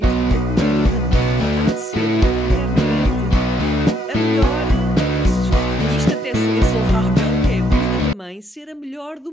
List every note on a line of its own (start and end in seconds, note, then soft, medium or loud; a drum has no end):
0.01 0.29 B1 loud
0.01 0.30 B2 loud
0.01 0.31 F#3 medium
0.01 0.46 F#4 loud
0.01 4.38 F#4 medium
0.01 0.46 B4 medium
0.01 4.38 B4 medium
0.01 0.47 D#5 loud
0.01 4.38 D#5 medium
0.01 kick loud
0.01 open hi-hat medium
0.05 0.31 B3 loud
0.30 0.57 B1 medium
0.30 0.53 B2 medium
0.30 0.53 F#3 medium
0.30 kick medium
0.30 open hi-hat medium
0.57 0.84 D2 loud
0.57 0.86 D3 medium
0.57 0.86 A3 loud
0.57 1.01 F#4 medium
0.57 1.02 B4 medium
0.57 1.03 C#5 medium
0.57 snare loud
0.57 open hi-hat medium
0.61 0.86 D4 loud
0.85 1.11 B1 medium
0.85 1.08 B2 medium
0.85 1.08 F#3 medium
0.85 kick medium
0.85 open hi-hat medium
1.12 1.39 B1 medium
1.12 1.40 B2 loud
1.12 1.41 F#3 loud
1.12 1.41 B3 loud
1.12 1.56 F#4 medium
1.12 1.57 B4 medium
1.12 1.58 D#5 loud
1.12 kick loud
1.12 open hi-hat medium
1.40 1.67 D2 loud
1.40 1.67 D3 medium
1.40 1.68 A3 medium
1.40 1.68 D4 medium
1.40 open hi-hat medium
1.67 2.11 F#4 loud
1.67 2.11 B4 medium
1.67 2.12 D#5 loud
1.67 muted overdriven electric guitar stroke medium
1.67 muted distorted electric guitar stroke medium
1.67 snare loud
1.67 open hi-hat medium
1.95 2.21 A2 medium
1.95 2.22 A3 medium
1.95 2.22 E4 loud
1.95 2.23 A4 loud
1.95 open hi-hat medium
2.21 2.48 B1 loud
2.21 2.49 B2 loud
2.21 2.50 F#3 loud
2.21 2.50 B3 loud
2.21 2.67 F#4 medium
2.21 2.67 B4 medium
2.21 2.67 D#5 loud
2.21 kick loud
2.21 open hi-hat medium
2.50 2.76 B1 medium
2.50 2.73 B2 medium
2.50 2.73 F#3 medium
2.50 kick medium
2.50 open hi-hat medium
2.77 3.03 D2 loud
2.77 3.05 D3 loud
2.77 3.05 A3 medium
2.77 3.05 D4 loud
2.77 3.22 F#4 medium
2.77 3.22 B4 medium
2.77 3.22 D#5 medium
2.77 snare loud
2.77 open hi-hat medium
3.05 3.31 B1 medium
3.05 3.27 B2 medium
3.05 3.27 F#3 medium
3.05 kick medium
3.05 open hi-hat medium
3.32 3.58 B1 medium
3.32 3.59 B2 loud
3.32 3.59 F#3 loud
3.32 3.59 B3 loud
3.32 3.77 F#4 medium
3.32 3.77 B4 medium
3.32 3.77 D#5 loud
3.32 kick medium
3.32 open hi-hat medium
3.59 3.85 D2 medium
3.59 3.86 D3 medium
3.59 3.87 A3 loud
3.59 3.87 D4 medium
3.59 open hi-hat medium
3.86 4.31 F#4 loud
3.86 4.31 B4 medium
3.86 4.31 D#5 loud
3.86 muted overdriven electric guitar stroke medium
3.86 muted picked electric bass stroke soft
3.86 muted distorted electric guitar stroke medium
3.86 snare loud
3.86 open hi-hat medium
4.14 4.40 A2 loud
4.14 4.41 A3 loud
4.14 4.42 E4 loud
4.14 4.42 A4 loud
4.14 open hi-hat medium
4.42 4.68 B1 medium
4.42 4.69 B2 loud
4.42 4.69 F#3 loud
4.42 4.69 B3 loud
4.42 8.13 D#4 medium
4.42 4.86 F#4 loud
4.42 8.13 F#4 medium
4.42 4.87 B4 medium
4.42 8.13 B4 medium
4.42 4.87 C#5 loud
4.42 kick loud
4.42 open hi-hat medium
4.69 4.95 B1 medium
4.69 4.92 B2 medium
4.69 4.92 F#3 medium
4.69 kick medium
4.69 open hi-hat medium
4.97 5.22 D2 loud
4.97 5.24 D3 loud
4.97 5.24 A3 loud
4.97 5.24 D4 loud
4.97 5.41 F#4 medium
4.97 5.41 B4 medium
4.97 5.42 D#5 loud
4.97 snare loud
4.97 open hi-hat medium
5.25 5.50 B1 medium
5.25 5.47 B2 medium
5.25 5.47 F#3 medium
5.25 kick medium
5.25 open hi-hat medium
5.50 5.78 B1 medium
5.50 5.79 B2 loud
5.50 5.79 F#3 loud
5.50 5.95 F#4 medium
5.50 5.96 B4 medium
5.50 5.96 D#5 loud
5.50 kick loud
5.50 open hi-hat loud
5.54 5.79 B3 loud
5.79 6.05 D2 loud
5.79 6.06 D3 medium
5.79 6.06 A3 loud
5.79 6.06 D4 loud
5.79 open hi-hat medium
6.07 6.51 F#4 medium
6.07 6.51 B4 medium
6.07 6.52 D#5 loud
6.07 muted picked electric bass stroke soft
6.07 muted distorted electric guitar stroke medium
6.07 muted overdriven electric guitar stroke medium
6.07 snare loud
6.07 open hi-hat medium
6.22 snare soft
6.34 6.59 A2 medium
6.34 6.61 A3 medium
6.34 6.61 E4 loud
6.34 6.61 A4 loud
6.34 open hi-hat medium
6.61 6.87 B1 loud
6.61 6.88 B2 loud
6.61 6.88 F#3 loud
6.61 6.89 B3 loud
6.61 7.05 F#4 loud
6.61 7.05 B4 loud
6.61 7.06 D#5 loud
6.61 kick loud
6.61 open hi-hat medium
6.88 7.15 B1 medium
6.88 7.11 B2 medium
6.88 7.11 F#3 medium
6.88 kick medium
6.88 open hi-hat medium
7.16 7.42 D2 loud
7.16 7.43 D3 loud
7.16 7.43 A3 loud
7.16 7.44 D4 loud
7.16 7.60 F#4 medium
7.16 7.60 B4 medium
7.16 7.60 D#5 loud
7.16 snare loud
7.16 open hi-hat medium
7.43 7.70 B1 medium
7.43 7.65 B2 medium
7.43 7.65 F#3 medium
7.43 kick medium
7.43 open hi-hat medium
7.70 7.97 B1 loud
7.70 7.98 B2 loud
7.70 7.98 F#3 loud
7.70 7.99 B3 loud
7.70 8.13 F#4 medium
7.70 8.13 B4 medium
7.70 8.13 D#5 loud
7.70 kick loud
7.70 open hi-hat medium
7.98 8.13 D2 loud
7.98 8.13 D3 medium
7.98 8.13 A3 loud
7.98 8.13 D4 medium
7.98 open hi-hat medium